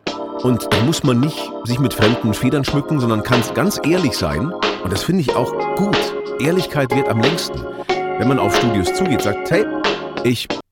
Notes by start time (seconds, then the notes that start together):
0.06 G3 A#3 D4 E4, kick, closed hi-hat
0.39 shaker
0.72 snare, clap, closed hi-hat
1.02 G3 A#3 D4 E4, closed hi-hat, shaker
1.23 kick
1.37 closed hi-hat
1.69 G3 A#3 D4 E4, shaker
2.02 snare, clap, closed hi-hat
2.35 shaker
2.68 F1 G#3 C4 D#4 F4, kick, closed hi-hat
3.00 shaker
3.33 snare, clap, closed hi-hat
3.63 G#3 C4 D#4 F4, shaker
3.84 F1, kick
3.97 kick, closed hi-hat
4.16 muted fingered electric bass stroke, snare
4.29 G#1 G#3 C4 D#4 F4, shaker
4.63 A#1, snare, clap, closed hi-hat
4.95 A#1, kick, shaker
5.27 D#2 F#3 G#3 C#4 F4 A#4, kick, closed hi-hat
5.59 G#4, shaker
5.93 snare, clap, closed hi-hat
6.23 D#2 F#3 G#3 C#4 F4, shaker
6.45 G#1, kick
6.59 closed hi-hat
6.78 muted fingered electric bass stroke
6.89 A#1 D#2 F#3 G#3 C#4 F4 G#4, shaker
7.23 C#2, snare, clap, closed hi-hat
7.57 A#1, shaker
7.87 D#2 F#3 G#3 C#4 F#4 F5, kick, closed hi-hat
8.22 shaker
8.40 F4
8.54 snare, clap, closed hi-hat
8.85 D#2 F#3 G#3 C#4 F#4 F5, shaker
9.06 A#1, kick
9.19 kick, closed hi-hat
9.39 muted fingered electric bass stroke
9.50 C#2 D#2 F#3 G#3 C#4 D#4 F4, shaker
9.84 D#2, snare, clap, closed hi-hat
10.17 C#2, kick, shaker
10.50 C2 G3 A#3 D4 E4, kick, closed hi-hat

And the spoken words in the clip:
Und da muss man nicht sich mit fremden Federn schmücken, sondern kann ganz ehrlich sein, und das finde ich auch gut. Ehrlichkeit wird am längsten. Wenn man auf Studios zugeht, sagt, hey, ich